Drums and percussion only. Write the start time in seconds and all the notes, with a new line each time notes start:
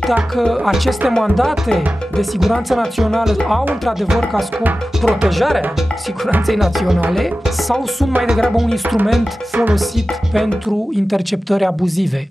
0.03 bombo rim, cowbell, djembe slap, djembe tone
0.17 bombo low, djembe slap, shekere
0.32 cowbell
0.45 cowbell, djembe slap, djembe tone
0.59 djembe tone
0.73 bombo rim, bombo low, cowbell, djembe slap, djembe bass, shekere
0.87 bombo rim, djembe slap, djembe tone, djembe bass
1.01 bombo rim, cowbell, djembe slap
1.15 cowbell, djembe slap
1.29 bombo low, djembe tone
1.43 bombo rim, cowbell, djembe tone
1.57 djembe slap, djembe bass, shekere
1.71 bombo rim, cowbell, djembe slap, djembe tone, djembe bass
1.85 bombo low, djembe slap, shekere
2.01 cowbell
2.13 cowbell, djembe slap, djembe tone
2.28 djembe tone
2.42 bombo low, cowbell, djembe slap, djembe tone, djembe bass, shekere
2.55 bombo rim, djembe slap, djembe tone
2.70 bombo rim, djembe tone, shekere
2.84 bombo rim, cowbell, shekere
2.98 bombo low, djembe slap, djembe tone, shekere
3.12 bombo rim, cowbell
3.26 djembe tone, djembe bass, shekere
3.39 bombo rim, cowbell, djembe slap, djembe tone
3.54 bombo low
3.67 cowbell, djembe slap
3.82 cowbell, djembe slap, djembe tone
3.96 bombo rim, shekere
4.09 bombo rim, bombo low, cowbell, djembe slap, djembe bass, shekere
4.23 bombo rim, djembe slap, djembe tone
4.37 bombo rim, cowbell, djembe slap, djembe tone
4.52 cowbell, djembe slap
4.65 bombo low, djembe slap, djembe tone
4.80 bombo rim, cowbell, djembe slap
4.94 djembe tone, djembe bass, shekere
5.08 bombo rim, cowbell, djembe slap, djembe tone
5.22 bombo low, djembe slap, shekere
5.36 cowbell
5.50 cowbell, djembe slap, djembe tone
5.64 djembe slap
5.77 bombo rim, bombo low, cowbell, djembe bass, shekere
5.91 bombo rim, djembe tone
6.05 bombo rim, cowbell, djembe slap
6.19 cowbell, djembe slap
6.33 bombo low, djembe slap
6.48 bombo rim, cowbell, djembe bass
6.61 djembe tone, djembe bass, shekere
6.75 bombo rim, cowbell, djembe slap, djembe tone
6.89 bombo low, djembe tone, shekere
7.03 cowbell, djembe slap
7.17 cowbell, djembe slap, djembe tone, djembe bass
7.31 djembe tone
7.45 bombo rim, bombo low, cowbell, djembe slap, djembe bass, shekere
7.59 bombo rim, djembe slap, djembe tone
7.73 bombo rim, cowbell, djembe slap
7.88 cowbell, djembe slap
8.01 bombo low, djembe tone
8.15 cowbell, djembe slap
8.29 djembe slap, djembe bass, shekere
8.43 bombo rim, cowbell, djembe slap, djembe tone
8.57 bombo low, shekere
8.71 cowbell
8.85 cowbell, djembe slap, djembe tone
8.99 djembe slap
9.12 bombo low, cowbell, djembe slap, djembe tone, djembe bass, shekere
9.27 bombo rim, djembe slap, djembe tone, shekere
9.40 bombo rim, cowbell, djembe slap
9.54 bombo rim, cowbell, djembe slap, shekere
9.67 bombo low, djembe slap, djembe tone, shekere
9.81 bombo rim, cowbell, djembe slap, djembe tone
9.96 djembe slap, djembe bass, shekere
10.09 bombo rim, cowbell, djembe slap, djembe tone
10.23 bombo low, shekere
10.37 cowbell, djembe tone
10.52 cowbell, djembe tone